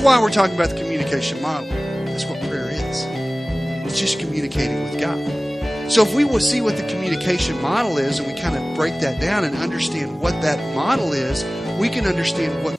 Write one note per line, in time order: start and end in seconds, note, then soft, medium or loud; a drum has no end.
0.00 0.22 A1 medium
0.00 0.26 A2 medium
0.00 0.27 E3 medium
0.00 0.27 A3 soft
0.00 0.27 A3 medium
0.00 0.27 E4 soft
0.00 0.29 D5 medium
0.27 0.57 A1 medium
0.27 0.99 A2 medium
0.27 0.60 A2 medium
0.27 0.96 E3 medium
0.27 0.61 E3 medium
0.27 0.97 A3 medium
0.27 0.98 C#4 medium
0.27 0.98 E4 medium
0.27 0.61 E5 medium
0.27 open hi-hat medium
0.63 0.93 A1 medium
0.63 0.97 A2 medium
0.63 0.97 E3 medium
0.63 1.30 C#5 medium
0.63 kick medium
0.63 open hi-hat soft
0.97 1.27 E2 medium
0.97 1.33 A2 medium
0.97 1.34 E3 soft
0.97 1.33 E3 medium
0.97 1.34 A3 soft
0.97 1.33 A3 medium
0.97 1.34 C#4 medium
0.97 1.32 E4 soft
0.97 snare medium
0.97 open hi-hat medium
1.34 1.66 A2 medium
1.34 1.67 E3 medium
1.34 1.71 A3 soft
1.34 1.71 C#4 soft
1.34 1.70 E4 soft
1.34 2.02 C5 medium
1.34 open hi-hat soft
1.69 2.28 C2 medium
1.69 2.03 C3 medium
1.69 2.42 C3 medium
1.69 2.40 E3 medium
1.69 2.04 E3 medium
1.69 2.41 G3 medium
1.69 2.04 G3 medium
1.69 2.42 C4 medium
1.69 2.42 E4 medium
1.69 kick medium
1.69 open hi-hat medium
2.05 2.38 C3 medium
2.05 2.38 E3 medium
2.05 2.34 E5 medium
2.05 open hi-hat soft
2.35 2.42 D5 medium
2.41 2.70 C2 medium
2.41 2.73 C3 medium
2.41 2.73 E3 medium
2.41 2.77 E3 medium
2.41 2.78 G3 medium
2.41 2.77 C4 medium
2.41 2.76 E4 medium
2.41 2.79 E5 medium
2.41 snare loud
2.41 open hi-hat medium
2.77 3.06 C2 medium
2.77 3.10 C3 medium
2.77 3.11 E3 loud
2.77 3.11 G3 loud
2.77 3.13 G3 soft
2.77 3.13 C4 soft
2.77 3.13 E4 soft
2.77 3.15 F#5 medium
2.77 kick medium
2.77 open hi-hat soft
3.12 3.44 C3 medium
3.12 3.41 C3 medium
3.12 3.84 C3 medium
3.12 3.45 E3 medium
3.12 3.83 E3 medium
3.12 3.84 G3 medium
3.12 3.84 C4 medium
3.12 3.85 E4 medium
3.12 3.81 E5 medium
3.12 open hi-hat medium
3.48 3.77 E2 medium
3.48 3.80 C3 medium
3.48 3.80 E3 medium
3.48 kick medium
3.48 open hi-hat soft
3.83 4.12 C2 medium
3.83 4.17 C3 medium
3.83 4.17 E3 medium
3.83 4.19 E3 soft
3.83 4.17 G3 medium
3.83 4.20 G3 soft
3.83 4.20 C4 medium
3.83 4.17 E4 medium
3.83 snare medium
3.83 open hi-hat soft
4.19 4.48 C#2 medium
4.19 4.51 C3 medium
4.19 4.51 E3 medium
4.19 4.55 G3 soft
4.19 4.55 C4 soft
4.19 4.54 E4 medium
4.19 open hi-hat soft
4.54 4.83 D2 medium
4.54 4.88 D3 medium
4.54 5.24 D3 medium
4.54 5.26 A3 medium
4.54 4.89 A3 medium
4.54 5.25 D4 medium
4.54 4.89 D4 medium
4.54 5.27 F#4 medium
4.54 4.93 F#5 medium
4.54 kick loud
4.54 open hi-hat medium
4.90 5.19 D2 medium
4.90 5.22 D3 medium
4.90 5.22 A3 medium
4.90 open hi-hat soft
4.94 5.28 E5 medium
5.25 5.54 D2 medium
5.25 5.57 D3 medium
5.25 5.61 D3 medium
5.25 5.58 A3 medium
5.25 5.62 A3 medium
5.25 5.61 D4 medium
5.25 5.60 F#4 medium
5.25 snare loud
5.25 open hi-hat medium
5.29 5.64 C#5 medium
5.61 5.90 D2 medium
5.61 5.95 D3 medium
5.61 5.95 A3 medium
5.61 5.96 A3 soft
5.61 5.97 D4 soft
5.61 5.95 D4 medium
5.61 5.97 F#4 soft
5.61 5.98 D5 medium
5.61 kick medium
5.61 open hi-hat soft
5.96 6.25 D2 medium
5.96 6.67 D3 medium
5.96 6.29 D3 medium
5.96 6.68 A3 medium
5.96 6.29 A3 medium
5.96 6.68 D4 medium
5.96 6.68 F#4 medium
5.96 6.34 E5 medium
5.96 open hi-hat medium
6.32 6.61 D2 medium
6.32 6.65 D3 medium
6.32 6.65 A3 medium
6.32 7.07 C#5 medium
6.32 kick medium
6.32 open hi-hat soft
6.68 6.96 A2 medium
6.68 7.01 D3 medium
6.68 7.04 D3 soft
6.68 7.02 A3 medium
6.68 7.04 A3 medium
6.68 7.02 D4 medium
6.68 7.04 D4 soft
6.68 7.03 F#4 medium
6.68 snare medium
6.68 open hi-hat medium
7.03 7.32 D2 medium
7.03 7.35 D3 medium
7.03 7.35 A3 medium
7.03 7.38 A3 soft
7.03 7.39 D4 soft
7.03 7.39 F#4 soft
7.03 7.72 B4 medium
7.03 open hi-hat soft
7.37 7.74 E1 medium
7.37 8.09 E2 medium
7.37 7.72 E2 medium
7.37 8.10 B2 medium
7.37 7.73 B2 medium
7.37 8.07 E3 medium
7.37 7.73 E3 medium
7.37 8.08 G#3 medium
7.37 8.08 B3 medium
7.37 8.10 G#4 medium
7.37 kick medium
7.37 open hi-hat medium
7.75 8.07 E2 medium
7.75 8.07 B2 medium
7.75 8.09 E5 medium
7.75 open hi-hat soft
8.07 8.39 E1 medium
8.07 8.42 E2 medium
8.07 8.42 B2 medium
8.07 8.44 E3 medium
8.07 8.45 G#3 medium
8.07 8.44 B3 medium
8.07 8.44 G#4 medium
8.07 8.47 E5 medium
8.07 snare medium
8.07 open hi-hat medium
8.45 8.74 E1 medium
8.45 8.79 E2 medium
8.45 8.79 B2 medium
8.45 8.80 E3 medium
8.45 8.80 E3 soft
8.45 8.80 G#3 soft
8.45 8.81 B3 soft
8.45 8.80 G#4 soft
8.45 8.79 F#5 medium
8.45 kick medium
8.45 open hi-hat soft
8.80 9.52 E2 medium
8.80 9.13 E2 medium
8.80 9.10 E2 medium
8.80 9.52 B2 medium
8.80 9.13 B2 medium
8.80 9.51 E3 medium
8.80 9.52 G#3 medium
8.80 9.53 B3 medium
8.80 9.52 G#4 medium
8.80 9.48 E5 medium
8.80 open hi-hat medium
9.17 9.45 A1 medium
9.17 9.49 E2 medium
9.17 9.49 B2 medium
9.17 kick medium
9.17 open hi-hat soft
9.52 9.81 E1 medium
9.52 9.85 E2 medium
9.52 9.86 B2 medium
9.52 9.88 E3 soft
9.52 9.86 E3 medium
9.52 9.88 G#3 soft
9.52 9.87 B3 medium
9.52 9.87 G#4 medium
9.52 snare medium
9.52 open hi-hat medium
9.87 10.16 G#1 medium
9.87 10.20 E2 medium
9.87 10.20 B2 medium
9.87 10.23 E3 soft
9.87 10.24 G#3 soft
9.87 10.24 B3 soft
9.87 10.23 G#4 medium
9.87 open hi-hat soft
10.23 10.52 A1 medium
10.23 10.57 A2 medium
10.23 10.95 A2 medium
10.23 12.76 C#3 medium
10.23 10.94 E3 medium
10.23 10.57 E3 medium
10.23 12.76 A3 medium
10.23 10.95 A3 medium
10.23 10.58 A3 medium
10.23 10.96 C#4 medium
10.23 12.76 E4 medium
10.23 12.76 A4 medium
10.23 10.97 A4 medium
10.23 10.57 F#5 medium
10.23 kick loud
10.23 open hi-hat medium
10.59 10.88 A1 medium
10.59 10.91 A2 medium
10.59 10.91 E3 medium
10.59 10.96 E5 medium
10.59 open hi-hat soft
10.93 11.22 A1 medium
10.93 11.26 A2 medium
10.93 11.26 E3 medium
10.93 11.30 E3 medium
10.93 11.29 A3 medium
10.93 11.31 C#4 medium
10.93 11.31 C#5 medium
10.93 snare loud
10.93 open hi-hat medium
10.97 11.28 A4 medium
11.29 11.59 A1 medium
11.29 11.62 A2 medium
11.29 11.63 E3 medium
11.29 11.63 A3 medium
11.29 11.64 A3 soft
11.29 11.64 A4 soft
11.29 11.67 D5 medium
11.29 kick medium
11.29 open hi-hat soft
11.64 11.93 A1 medium
11.64 11.97 A2 medium
11.64 12.36 A2 medium
11.64 11.97 E3 medium
11.64 12.35 E3 medium
11.64 12.36 A3 medium
11.64 12.38 C#4 medium
11.64 12.38 A4 medium
11.64 open hi-hat medium
11.68 12.02 E5 medium
12.00 12.29 A1 medium
12.00 12.32 A2 medium
12.00 12.33 E3 medium
12.00 12.72 C#5 medium
12.00 kick medium
12.00 open hi-hat soft
12.34 12.64 E2 medium
12.34 12.68 A2 medium
12.34 12.69 E3 medium
12.34 12.72 E3 soft
12.34 12.70 A3 medium
12.34 12.72 A3 medium
12.34 12.71 C#4 soft
12.34 snare medium
12.34 open hi-hat medium
12.38 12.70 A4 soft
12.70 12.76 A1 medium
12.70 12.76 A2 medium
12.70 12.76 E3 medium
12.70 12.76 A3 soft
12.70 12.76 C#4 soft
12.70 12.76 A4 soft
12.70 12.76 C#5 medium
12.70 open hi-hat soft